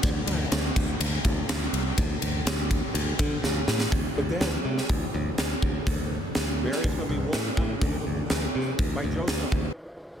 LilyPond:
<<
  \new Staff \with { instrumentName = "Picked electric bass" } { \clef bass \time 4/4 \key c \mixolydian \tempo 4 = 123 d,8 d,8 d,8 d,8 d,8 d,8 d,8 c,8 | d,8 d,8 d,4 d,8 d8 d,8 a,8 | d,8 d,8 d,8 c8 d,8 d,8 d,8 d,8 | d,4 d,4 d,8 c,8 a,8 a,8 |
d,8 d,8 d,8 c8 d,8 d,8 d,8 d,8 | }
  \new DrumStaff \with { instrumentName = "Drums" } \drummode { \time 4/4 <bd cymr>8 cymr8 <cymr sn>8 <bd cymr>8 cymr8 <bd cymr>8 <cymr sn>8 cymr8 | <bd cymr>8 cymr8 <cymr sn>8 <bd cymr>8 cymr8 <bd cymr>8 sn8 sn16 sn16 | <hho bd>4 <hho sn>8. sn16 <hho bd>4 <hho sn>8 bd8 | <hho bd>4 <hho sn>8. sn16 <hho bd>4 <hho sn>8 bd8 |
<hho bd>4 <hho sn>4 <hho bd>4 <hho sn>8 bd8 | }
>>